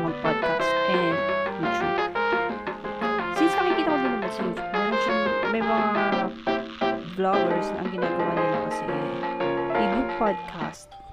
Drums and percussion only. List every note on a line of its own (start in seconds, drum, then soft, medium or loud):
0.07 high bongo soft
0.07 high conga soft
0.24 high bongo soft
0.24 low bongo medium
0.24 high conga medium
0.24 high timbale medium
0.24 low timbale medium
0.24 short guiro medium
0.42 high bongo soft
0.42 high timbale medium
0.42 short guiro medium
0.59 high bongo medium
0.59 high conga soft
0.59 long guiro medium
0.76 high conga soft
0.76 high timbale medium
0.94 high bongo medium
0.94 high conga medium
0.94 high timbale loud
0.94 low timbale medium
0.94 short guiro medium
1.11 high bongo soft
1.11 high conga soft
1.11 short guiro medium
1.29 high bongo medium
1.29 high conga soft
1.29 high timbale medium
1.29 long guiro medium
1.45 high bongo soft
1.45 high conga soft
1.45 high timbale medium
1.63 high bongo soft
1.63 low bongo medium
1.63 high conga medium
1.63 low timbale medium
1.63 short guiro medium
1.80 high bongo soft
1.80 high conga soft
1.80 high timbale medium
1.80 short guiro medium
1.97 high bongo medium
1.97 high conga soft
1.97 high timbale loud
2.15 high conga soft
2.32 high bongo medium
2.32 high conga medium
2.32 high timbale medium
2.32 low timbale medium
2.32 short guiro medium
2.49 high bongo soft
2.49 high conga medium
2.49 short guiro medium
2.67 high bongo medium
2.67 high conga soft
2.67 low conga medium
2.67 high timbale medium
2.67 long guiro medium
2.84 high bongo soft
2.84 high conga soft
2.84 low conga medium
3.01 high bongo soft
3.01 low bongo medium
3.01 high conga medium
3.01 high timbale medium
3.01 low timbale medium
3.01 short guiro medium
3.18 high bongo soft
3.18 high conga medium
3.18 high timbale loud
3.18 short guiro medium
3.35 high bongo medium
3.35 high conga soft
3.35 long guiro medium
3.53 high conga soft
3.53 high timbale medium
3.70 high bongo medium
3.70 high conga medium
3.70 high timbale loud
3.70 low timbale medium
3.70 short guiro medium
3.88 high bongo soft
3.88 high conga soft
3.88 short guiro medium
4.05 high bongo medium
4.05 high conga soft
4.05 high timbale medium
4.05 long guiro medium
4.22 high bongo soft
4.22 high conga soft
4.22 high timbale medium
4.39 high bongo soft
4.39 low bongo medium
4.39 high conga medium
4.39 low timbale medium
4.39 short guiro medium
4.57 high bongo soft
4.57 high timbale medium
4.57 short guiro medium
4.74 high bongo medium
4.74 high conga soft
4.74 high timbale loud
4.74 long guiro medium
4.91 high conga soft
5.08 high bongo medium
5.08 high conga loud
5.08 high timbale medium
5.08 low timbale medium
5.08 short guiro medium
5.26 high bongo soft
5.26 high conga medium
5.26 short guiro medium
5.43 high bongo medium
5.43 high conga soft
5.43 low conga medium
5.43 high timbale medium
5.43 long guiro medium
5.60 high bongo soft
5.60 high conga soft
5.60 low conga medium
5.77 high bongo soft
5.77 low bongo medium
5.77 high conga medium
5.77 high timbale medium
5.77 low timbale medium
5.77 short guiro medium
5.95 high bongo soft
5.95 high timbale loud
5.95 short guiro medium
6.12 high bongo loud
6.12 high conga loud
6.12 high timbale loud
6.12 long guiro medium
6.47 high bongo medium
6.47 high conga loud
6.47 high timbale loud
6.47 long guiro loud
6.81 high bongo medium
6.81 high conga loud
6.81 high timbale loud
6.81 long guiro medium
7.33 high bongo loud
7.33 high conga loud
7.33 high timbale medium
7.33 long guiro medium
7.50 cowbell loud
7.50 low agogo loud
7.50 long guiro medium
7.68 high conga soft
7.85 cowbell medium
7.85 high conga loud
7.85 low timbale medium
7.85 low agogo medium
7.85 short guiro medium
8.02 cowbell medium
8.02 high conga medium
8.02 short guiro medium
8.19 cowbell loud
8.19 high conga soft
8.19 low conga medium
8.19 low agogo loud
8.19 long guiro medium
8.37 high conga soft
8.37 low conga medium
8.37 low agogo medium
8.54 cowbell medium
8.54 high conga loud
8.54 low timbale medium
8.54 short guiro medium
8.71 cowbell medium
8.71 low agogo loud
8.71 short guiro medium
8.88 cowbell loud
8.88 low agogo loud
8.88 long guiro medium
9.06 high conga soft
9.23 cowbell medium
9.23 high conga medium
9.23 low timbale medium
9.23 low agogo loud
9.23 short guiro medium
9.40 cowbell medium
9.40 high conga soft
9.40 short guiro medium
9.57 cowbell loud
9.57 high conga soft
9.57 low agogo medium
9.57 long guiro medium
9.75 high conga soft
9.75 low agogo loud
9.92 cowbell medium
9.92 high conga medium
9.92 low timbale medium
9.92 short guiro medium
10.09 cowbell medium
10.09 low agogo medium
10.09 short guiro medium
10.26 cowbell loud
10.26 high conga soft
10.26 low agogo loud
10.26 long guiro medium
10.44 high conga soft
10.61 cowbell medium
10.61 high conga loud
10.61 low timbale medium
10.61 low agogo medium
10.61 short guiro medium